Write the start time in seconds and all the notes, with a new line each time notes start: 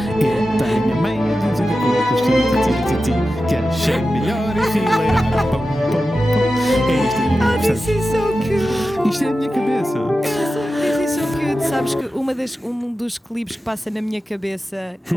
0.06 A1 A2 A3 E4 A4 A5
0.20 C4 A4
0.34 A3 C4 E4
0.49 C4 A4
0.62 A3 E4 A4
0.76 C4 A4
0.90 E3 A3 E4 E5
1.03 C4 A4
1.16 A2 D3 B3 D4 E4 D5
1.31 G#3 D4
1.44 B3 D4 E4
1.58 G#3 D4 G#4 G#5
1.72 B3 E4 G#4 B4 B5
1.87 G#3 D4
1.99 B3 E4
2.13 G#3 D4
2.27 C2 C3 C4 E4 C5 C6
2.40 A3 C4
2.55 A3 C4 E4 A4 A5
2.69 F3 A3 C4 F4 F5
2.82 D2 D3 F3 G3 B3 G4 G5
2.96 A3 D4
3.09 F3 B3 F4 A4 F5
3.23 A3 D4
3.37 E2 E3 B3 E4 E5
3.50 G#3 E4
3.66 E3 B3 E4
3.80 G#3 E4
3.94 F3 G#3 G#4 B4 G#5
4.21 E3 G#4
4.50 A1 A2 A3 A4 A5
4.78 A3 C4
5.06 E1 A4
5.33 E3 A3 C4 E4 E5
5.47 C3 C4 C5
5.58 A1 A2 D3 D4 D5
5.89 G#3 B3 E4
6.15 A1 B3 G#4 B4 B5
6.43 G#3 E4
6.70 C2 C3 C4 C5 C6
6.98 A3 E4 A4 A5
7.26 E2 E3 G#3 G#4 G#5
7.54 G#3 D4 E4 G#4 B4 G#5
7.82 A1 A2 A3 A4 A5
8.12 C4 E4
8.40 E1 C4 A4
8.69 B3 E4
8.96 D3 F4 F5
9.24 A3 A4 A5
9.51 G4 A4 G5
9.80 F4 F5
10.08 D3 G4 G5
10.36 A#3 E4 E5
10.63 D4 G4 D5
10.92 E4
11.18 C#3 E4 E5
11.46 A3 G4 G5
11.59 E5
11.63 E4
11.73 F4 G4 F5